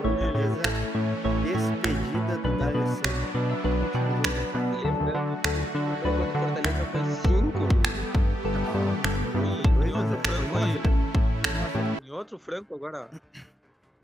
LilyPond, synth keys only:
\new Staff \with { instrumentName = "Synth keys" } { \time 4/4 \key a \mixolydian \tempo 4 = 100 << { r1 | r4. d''16 e''16 fis''8 g''16 a''16 b''8 b''8 | r1 | r1 |
r1 | } \\ { <a e' cis''>8 <a e' cis''>8 <a e' a'>8 <a e' cis''>8 <a e' cis''>8 <a e' cis''>8 <a e' fis'>8 <a e' b'>8 | <fis d' b'>8 <fis d' b'>8 <fis d' cis''>8 <fis d' b'>8 <fis d' b'>8 <fis d' b'>8 <fis d' b'>8 <fis d' b'>8 | <fis d' a'>8 <fis d' fis'>8 <fis d' a'>8 <fis d' a'>8 <fis d' b'>8 <fis d' fis'>8 <fis d' e'>8 <fis d' a'>8 | <g b a'>8 <g b fis'>8 <g b a'>8 <g b a'>8 <g b a'>8 <g b a'>8 <g b a'>8 <g b e'>8 |
<e cis' a'>8 <e cis' a'>8 <e cis' a'>8 <e cis' a'>8 <e cis' a'>8 <e cis' a'>8 <e cis' a'>8 <e cis' g'>8 | } >> }